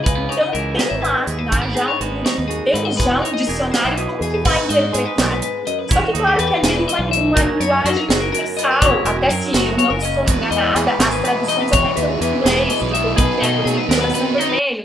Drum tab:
CC |------|------|------|x-----|
HH |xxxxxx|xxxxxx|xxxxxx|-xxxxx|
SD |---o--|---o--|---o--|---o--|
BD |o-----|o-----|o-----|o-----|

CC |------|------|------|------|
HH |xxxxxx|xxxxxx|xxxxxx|xxxxxx|
SD |---o--|---o--|---o--|---o--|
BD |o-----|o-----|o-----|o-----|

CC |------|------|
HH |xxxxxx|xxxxxx|
SD |---o--|---o--|
BD |o-----|o-----|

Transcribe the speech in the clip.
Então, tem lá né, já um, um, temos já um dicionário como que vai interpretar. Só que, claro que ali é uma, uma linguagem universal. Até se eu não estou enganada, as traduções até estão em inglês, de como que é, por exemplo, coração vermelho.